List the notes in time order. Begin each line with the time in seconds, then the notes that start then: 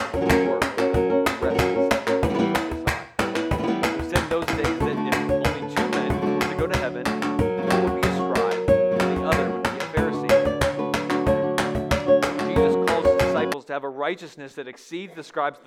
0.13 F#3 C#4 F#4 A#4, cajon bass, cajon slap
0.18 F#3 C#4 F#4 A#4
0.22 F#3 C#4 A#4
0.26 F#3 C#4 F#4 A#4, cajon bass, clap
0.31 F#4 A#4
0.45 C#4 F#4 A#4
0.62 muted nylon-string guitar stroke, cajon slap, clap
0.77 C#4 F#4 A#4, clap
0.93 F#3 C#4 F#4 A#4, cajon bass
1.10 C#4 F#4 A#4
1.26 muted nylon-string guitar stroke, cajon slap, clap
1.42 C#4 F#4 A#4, cajon bass, cajon slap
1.49 F#3 C#4 F#4 A#4
1.54 F#3 C#4 F#4 A#4
1.58 F#3 C#4 F#4 A#4, cajon bass, clap
1.75 C#4 F#4 A#4
1.91 muted nylon-string guitar stroke, cajon slap, clap
2.07 C#4 F#4 A#4, cajon slap, clap
2.22 E3 G3 B3 E4 B4, cajon bass
2.29 G3 B3 E4 B4
2.34 G3 B3 E4 B4
2.38 E3 G3 B3 E4 B4, cajon slap
2.54 B3 E4 B4, cajon slap, clap
2.71 cajon bass, cajon slap
2.86 muted nylon-string guitar stroke, cajon bass, clap
3.19 G3 B3 E4 B4, cajon slap, clap
3.35 B3 E4 B4, cajon slap, clap
3.51 E3 G3 B3 E4 B4, cajon bass
3.58 G3 B3 E4 B4
3.63 G3 B3 E4 B4
3.67 E3 G3 B3 E4 B4
3.83 B3 E4 B4, cajon slap, clap
3.99 cajon bass, cajon slap
4.15 muted nylon-string guitar stroke, cajon bass, clap
4.31 cajon slap
4.42 cajon slap
4.48 G3 B3 E4 B4, clap
4.53 cajon bass
4.64 B3 E4 B4, cajon bass, clap
4.80 D3 A3 D4 F#4 A4, cajon bass
4.87 D3 A3 D4 F#4
4.92 D3 A3 D4 F#4
4.96 D3 A3 D4 F#4
5.12 A3 D4 F#4 B4, cajon slap, clap
5.29 C#5, cajon bass
5.45 B4, muted nylon-string guitar stroke, cajon bass, clap
5.62 A4
5.77 D3 F#3 A3 D4 F#4 A4, cajon slap, clap
5.93 A3 D4 F#4, cajon slap, clap
6.09 D3 A3 D4 F#4, cajon bass
6.13 D3 D4 F#4
6.17 A3 D4 F#4
6.21 D3 A3 D4 F#4
6.26 D3 A3 D4 F#4, cajon slap
6.41 A3 D4 F#4, cajon slap, clap
6.59 cajon bass
6.74 muted nylon-string guitar stroke, cajon bass, clap
7.06 D3 F#3 A3 D4 F#4, cajon slap, clap
7.22 A3 D4 F#4, cajon slap, clap
7.39 F#3 A#4, muted nylon-string guitar stroke, cajon bass
7.55 C#3 F#3 A#3 C#4 F#4, cajon slap
7.62 C#3 F#3 A#3 C#4 F#4
7.66 C#3 F#3 A#3 C#4 F#4
7.71 F#2 C#3 F#3 A#3 C#4 F#4 G4, cajon slap, clap
7.87 F#3 A#3 C#4 F#4, cajon bass, cajon slap
8.03 F#2 C#3 F#3 A#3 C#4 F#4 G4, cajon bass, clap
8.19 F#3 A#3 C#4 F#4 A#4
8.35 F#4 A#4, muted nylon-string guitar stroke, cajon slap, clap
8.52 cajon slap, clap
8.68 F#3 C#5, muted nylon-string guitar stroke, cajon bass
8.91 C#3 F#3 A#3 C#4 F#4
8.95 C#3 F#3 A#3 C#4 F#4
9.00 F#2 C#3 F#3 A#3 C#4 F#4, cajon slap, clap
9.16 F#3 A#3 C#4 F#4, cajon bass, cajon slap
9.32 F#2 C#3 F#3 A#3 C#4 F#4, cajon bass, clap
9.48 F#3 A#3 C#4 F#4
9.65 F#3, muted nylon-string guitar stroke, cajon slap, clap
9.81 E3, clap
9.96 D3 A3 D4 F#4 B4, cajon bass
10.13 A3 D4 F#4
10.29 D3 A3 C#5, cajon slap, clap
10.45 D5, cajon bass, cajon slap
10.61 C#5, muted nylon-string guitar stroke, cajon bass, clap
10.77 A3 D4 F#4 B4
10.94 F#3, cajon slap, clap
11.09 A3 D4 F#4, cajon slap, clap
11.26 D3 A3 D4 F#4 C#5, cajon bass
11.42 A3 D4 F#4
11.58 D3 A3 D4 F#4 D5, cajon slap, clap
11.75 E5, cajon bass
11.91 D5, muted nylon-string guitar stroke, cajon bass, clap
12.06 A3 D4 F#4 C#5
12.23 F#3, cajon slap, clap
12.39 A3 D4 F#4, cajon slap, clap
12.55 F#2 C#3 F#3 A#3 C#4 F#4 A#4, cajon bass
12.71 F#3 A#3 C#4 F#4, cajon slap
12.88 B4, muted nylon-string guitar stroke, cajon slap, clap
13.04 F#3 A#3 C#4 F#4 C#5, cajon bass, cajon slap
13.20 F#2 C#3 F#3 A#3 C#4 F#4, cajon bass, clap
13.36 F#3 A#3 C#4 F#4 B4